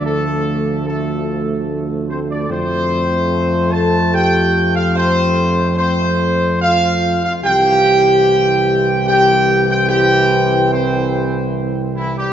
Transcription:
X:1
M:3/4
L:1/16
Q:1/4=73
K:F
V:1 name="Trumpet section"
A4 A4 z2 c d | c6 a2 g3 f | c4 c4 f3 f | g8 g3 g |
g4 c4 z2 E G |]
V:2 name="French horn section"
A,4 A,4 z2 C D | C6 A2 G3 F | C4 C4 F3 F | G8 G3 G |
G4 C4 z2 E, G, |]
V:3 name="Trombone section" clef=bass
[F,A,]12 | [F,A,]12- | [F,A,]12 | [E,C]12- |
[E,C]12 |]
V:4 name="Tuba" clef=bass
D,,12 | F,,12- | F,,12 | C,,12- |
C,,12 |]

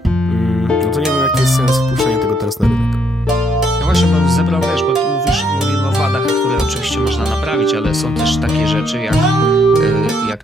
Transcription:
X:1
M:4/4
L:1/16
Q:1/4=94
K:Bb
V:1 name="Twelve-string acoustic guitar"
z6 e2 d2 c2 A3 z | z4 F2 A2 B4 G2 F2 | [K:Gm] B2 A2 G2 B2 A G2 F G3 z | z2 F2 E4 G4 B2 A2 |]
V:2 name="Nylon-string guitar"
F,4 [EFA]4 C,4 [EFA]4 | B,4 [B,Ad]4 F,4 [FBd]4 | [K:Gm] G,2 D2 G,2 D2 G,2 D2 G,2 D2 | E,2 B,2 E,2 B,2 E,2 B,2 E,2 B,2 |]
V:3 name="Upright bass" clef=bass
F,,8 C,,8 | B,,,8 F,,8 | [K:Gm] G,,8 D,,8 | E,,8 B,,,8 |]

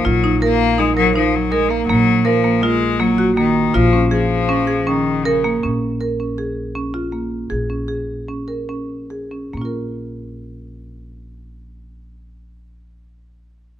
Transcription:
X:1
M:5/4
L:1/8
Q:1/4=158
K:Bbm
V:1 name="Marimba"
F E B2 E B E2 B B, | B,2 B B, F2 B, G B,2 | F D A2 D A D2 B B, | D2 B D A2 D F B,2 |
A D A2 D B D2 A D | [B,DFB]8- [B,DFB]2- | [B,DFB]8- [B,DFB]2 |]
V:2 name="Cello" clef=bass
G,2 B,2 A, G, F, G, A, B, | G,2 F,2 A,2 G,2 E,2 | F,2 F,4 E,2 D,2 | z8 z2 |
z8 z2 | z8 z2 | z8 z2 |]
V:3 name="Upright bass" clef=bass
B,,,8- B,,,2 | B,,,8- B,,,2 | B,,,8- B,,,2 | B,,,8- B,,,2 |
B,,,8- B,,,2 | B,,,8- B,,,2- | B,,,8- B,,,2 |]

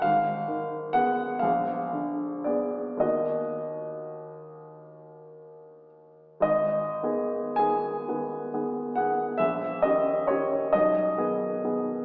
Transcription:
X:1
M:12/8
L:1/8
Q:3/8=41
K:Ebm
V:1 name="Grand piano"
f2 g f2 =d e4- e z | [K:G#m] d2 g3 f e d c d3 |]
V:2 name="Grand piano"
A,,, E, [CA] B,,, =D, [CA] [E,,E,B,G]6 | [K:G#m] G,,, [D,B,G] [D,B,G] [D,B,G] [D,B,G] [D,B,G] A,,, [D,C=G] [D,CG] B,,, [D,B,^G] [D,B,G] |]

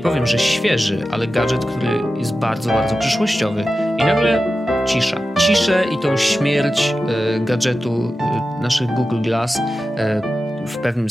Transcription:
X:1
M:2/4
L:1/16
Q:1/4=89
K:Cm
V:1 name="Grand piano"
[GBe] d [EGc]4 B2 | [EGc]3 A [CEG]2 z2 | [K:Dm] [^ceg]2 f4 e2 | [Adf] d e2 [Gce]4 |
d B c2 [GA^c]2 d e | [FAd]4 z4 | a4 g3 f | (3g2 d2 e2 d3 c |]
V:2 name="Grand piano"
(3E,,2 [E,G,B,]2 [E,G,B,]2 (3[E,G,B,]2 [E,G,B,]2 [E,G,B,]2 | (3C,,2 [E,G,C]2 [E,G,C]2 (3[E,G,]2 [E,G,C]2 [E,G,C]2 | [K:Dm] (3^C,,2 [E,A,E]2 [E,A,E]2 (3[E,A,E]2 [E,A,E]2 [E,A,E]2 | (3D,,2 [F,A,D]2 [F,A,D]2 (3C,,2 [G,CE]2 [G,CE]2 |
(3F,,2 [A,CF]2 [A,CF]2 (3A,,2 [G,A,E]2 [G,A,E]2 | (3D,2 [F,A,D]2 [F,A,D]2 (3[F,A,D]2 [F,A,D]2 [F,A,D]2 | D,4 [F,A,D]4 | [^C,E,A,E]4 [D,F,A,D]4 |]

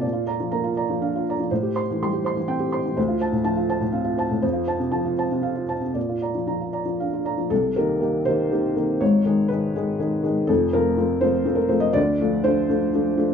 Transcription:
X:1
M:3/4
L:1/16
Q:1/4=122
K:Cdor
V:1 name="Felt piano"
d F [db] F, b F [db] F, f F [db] F, | c G [cc'] =E, c' G [cc'] E, g G [cc'] E, | c F [ca] A,, a F [ca] A,, f F [ca] A,, | c F [ca] C, a F [ca] C, f F [ca] C, |
d F [db] F, b F [db] F, f F [db] F, | A2 B4 c6 | _d4 _c6 z2 | A2 B4 c3 B c e |
d4 c6 z2 |]
V:2 name="Felt piano" clef=bass
B,,4 B,4 D4 | A,,4 G,4 C4 | D,,4 F,4 C4 | F,,4 F,4 C4 |
B,,4 F,4 D4 | [C,,C,]2 [E,B,G]2 [E,B,G]2 [E,B,G]2 [E,B,G]2 [E,B,G]2 | [_A,,,_A,,]2 [E,_A,_A]2 [E,A,A]2 [E,A,A]2 [E,A,A]2 [E,A,A]2 | [F,,,F,,]2 [F,A,C]2 [F,A,C]2 [F,A,C]2 [F,A,C]2 [F,A,C]2 |
[D,,D,]2 [F,A,D]2 [F,A,D]2 [F,A,D]2 [F,A,D]2 [F,A,D]2 |]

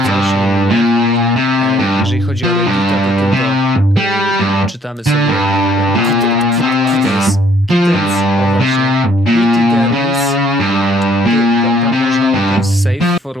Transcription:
X:1
M:4/4
L:1/8
Q:"Swing" 1/4=91
K:Gm
V:1 name="Overdriven electric guitar" clef=bass
G,,2 B,,2 C, G,, G,, F, | G,,2 C, G,, G, G,, z D, | G,,2 B,,2 C, G,, G,, F, | G,,2 C, G,, B,,2 ^C,2 |
G,,2 B,,2 C, G,, G,, F, |]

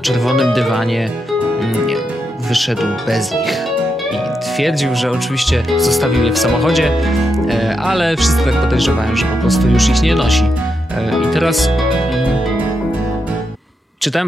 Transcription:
X:1
M:4/4
L:1/16
Q:"Swing" 1/4=177
K:E
V:1 name="Hollow-body jazz guitar"
B2 c2 d2 B8 G2- | G2 F2 G2 B4 z6 | ^A2 c4 e4 c4 d2- | d12 z4 |
z2 [B,G]4 [DB]2 [DB]2 [Ec]2 [DB]2 [EB]2- | [EB]2 [G,E]12 z2 | [^A,F]2 [C^A]2 [CA]4 [CG]2 [A,F]2 [A,E]2 [F,D]2- | [F,D]2 [A,F]4 [B,G]2 [DB]4 z4 |
z2 [B,G]4 [DB]2 [EB]2 [Ec]2 [EB]2 [EB]2- | [EB]2 [G,E]12 z2 |]
V:2 name="Honky-tonk piano"
z16 | z16 | z16 | z8 z2 b2 c'2 d'2- |
d' z12 z3 | z16 | z16 | z16 |
z16 | z16 |]
V:3 name="Honky-tonk piano"
[E,,B,,DFG]16 | [C,,C,DEB]16 | [C,,C,E,G^A]6 [D,FA]8- [D,FA]2 | [B,,F,DBf]6 [B,Fcf]8- [B,Fcf]2 |
z12 z2 [E,G,B,C]2- | [E,G,B,C]4 z2 [E,G,B,C]2 z8 | z6 [E,F,^A,C]2 z8 | [D,F,B,D]8- [D,F,B,D]2 z6 |
z2 [F,G,B,E]2 z12 | [E,A,B,C]2 z4 [E,B,C]6 z4 |]
V:4 name="Steel-string acoustic guitar"
[E,B,DG]2 z2 [E,B,DG] z3 [E,B,DG]2 z2 [E,B,DG] z3 | [C,E,B,CG]2 z2 [C,E,B,CG] z3 [C,E,B,CG]2 z2 [C,E,B,CG] z3 | [C,E,^A,CF]2 z2 [C,E,A,CF] z3 [C,E,A,CF]2 z2 [C,E,A,CF] z3 | [B,,F,B,DF]2 z2 [B,,F,B,DF] z3 [B,,F,B,DF]2 z2 [B,,F,B,DF] z3 |
[E,B,DG]2 z2 [E,B,DG] z3 [E,B,DG]2 z2 [E,B,DG] z3 | [C,E,B,CG]2 z2 [C,E,B,CG] z3 [C,E,B,CG]2 z2 [C,E,B,CG] z3 | [C,E,^A,CF]2 z2 [C,E,A,CF] z3 [C,E,A,CF]2 z2 [C,E,A,CF] z3 | [B,,F,B,DF]2 z2 [B,,F,B,DF] z3 [B,,F,B,DF]2 z2 [B,,F,B,DF] z3 |
[E,F,B,FG]2 z2 [E,F,B,FG] z3 [E,F,B,FG]2 z2 [E,F,B,FG] z3 | [B,,E,A,CA]2 z2 [B,,E,A,CA] z3 [B,,E,A,CA]2 z2 [B,,E,A,CA] z3 |]
V:5 name="Upright bass" clef=bass
z16 | z16 | z16 | z16 |
E,,8 E,,4 D,,4 | C,,8 G,,,8 | C,,8 D,,4 C,,4 | B,,,8 C,,4 D,,4 |
E,,8 B,,,8 | A,,,4 F,,,4 G,,,4 A,,,4 |]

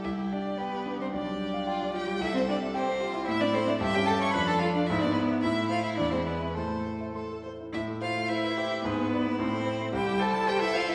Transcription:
X:1
M:2/4
L:1/16
Q:1/4=110
K:C
V:1 name="Violin"
e2 d2 B3 c | d6 g2 | e c d2 c4 | [K:Am] e d c d e g a ^c' |
b a f d e d B2 | e2 f e d c B2 | A4 z4 | e2 f2 e4 |
B4 c4 | g2 a2 g e f e |]
V:2 name="Violin"
G8 | G4 F2 G2 | A4 G2 F2 | [K:Am] E4 G4 |
D4 E4 | E8 | c4 A2 c2 | z4 E2 G2 |
^G2 E6 | E4 A4 |]
V:3 name="Grand piano"
C,, G, G d g G D G, | B,,, G, G f g G F G, | C,, C G e g c G E | [K:Am] A,, C A e G,, ^C A e |
F,, D A f ^G,, B, d e | A,, A, c e E,, ^G, d e | A,, A, c e c' A c E | A,, A, c A, c B c E |
^G,, B, d B, A,, A, c A, | C,, G, c G, c B c E |]
V:4 name="Cello"
E2 D2 B,3 C | D6 G2 | E C D2 C4 | [K:Am] E D C D E G A ^c |
B A F D E D B,2 | E2 F E D C B,2 | A,4 z4 | E2 F2 E4 |
B,4 C4 | G2 A2 G E F E |]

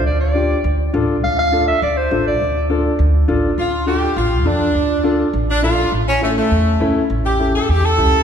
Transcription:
X:1
M:4/4
L:1/8
Q:1/4=204
K:Dm
V:1 name="Clarinet"
d d4 z3 | f f2 e d c2 d- | d2 z6 | z8 |
z8 | z8 | z8 |]
V:2 name="Saxophone section"
z8 | z8 | z8 | F2 G2 F2 D2- |
D4 z D F2 | z ^C A, A,4 z | z G2 A G A3 |]
V:3 name="Upright piano"
z2 [DFG] z3 [DFA] z | z2 [DFA] z3 [DFA] z | z2 [DFA] z3 [DFA] z | z2 [DFA] z3 [DFA] z |
z2 [DFA] z3 [DFA] z | z2 [^CEA] z3 [CEA] z | z2 [^CEA] z3 [CEG] z |]
V:4 name="Upright bass" clef=bass
D,,4 D,,2 A,,,2 | D,,4 D,,2 A,,,2 | D,,4 D,,2 A,,,2 | D,,4 A,,,2 F,,2 |
D,,4 A,,,2 B,,,2 | A,,,4 E,,2 ^C,,2 | A,,,4 E,,2 ^C,,2 |]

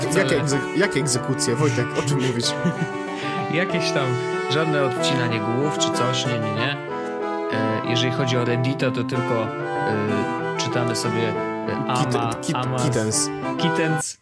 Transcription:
X:1
M:4/4
L:1/8
Q:1/4=188
K:G
V:1 name="Horn section"
[DF]2 [B,E] [DF]3 [B,E]2 | [DF]6 z [B,D]- | [B,D] [DF] [DF] [DF] [DG]3 [FA]- | [FA]6- [FA] [B,E]- |
[B,E] [EG]2 [EG] [EG] [CE]2 [FA] | [DG] [D=F] [DF] [B,E]2 [E^G]2 [CE]- | [CE] [EG]2 [EG] [EA]3 z | z [=FA]2 [FA] [GB]2 [FA] [EG]- |
[EG] [GB] [EA] [EG]2 [FA]2 [EA]- | [EA] [EG] [EG] [DF]4 z | z2 [DG]2 [EG] [GB]3 |]
V:2 name="Grand piano"
[D,Dd]2 [D,Dd] [F,FA]2 [F,FA]2 [D,Dd]- | [D,Dd] [F,FA]2 [D,Dd]2 [F,FA]2 [D,Dd] | [D,Dd] [G,FG]2 [F,FG] [D,Dd] [G,Gf]2 [E,Ee]- | [E,Ee] [E,Ee]2 [F,FA] [F,FA] [F,FA]2 [E,Ee] |
[E,Ee] [G,GB]2 [G,GB] [E,Ee] [G,GB]2 [D,Dd]- | [D,Dd] [D,Dd]2 [_A,_AB] [^G,^GB] [G,GB]2 [C,Cc] | [C,Cc] [E,EG]2 [E,EG] [C,Cc] [E,EG]2 [C,Cc]- | [C,Cc] [C,Cc]2 [D,D=F] [D,DF] [D,DF]2 [B,,B,B] |
[B,,B,B] [E,EG]2 [E,EG] [B,,B,B] [E,G,E]2 [A,,A,A]- | [A,,A,A] [A,,A,A]2 [C,CD] [C,CD] [C,CD]2 [A,,A,A] | [A,,A,A]2 [D,Dd]2 [C,Cc] [E,Ee]2 [C,Cc] |]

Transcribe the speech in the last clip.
wcale... jakie, egze, jakie egzekucje? Wojtek, o czym mówisz? Jakieś tam, żadne odcinanie głów czy coś, nie, nie, nie. Y, jeżeli chodzi o Reddita, to tylko czytamy sobie Ama, Kit, Amas, Kittens. Kittens,